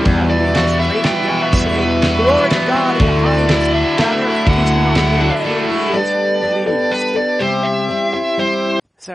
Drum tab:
RD |x-x-x-|x-x-x-|x-x-x-|x-x---|
SD |--o-o-|--o-o-|--o-o-|--o---|
BD |o-----|o-----|o-----|o-----|

RD |------|------|
SD |------|------|
BD |------|------|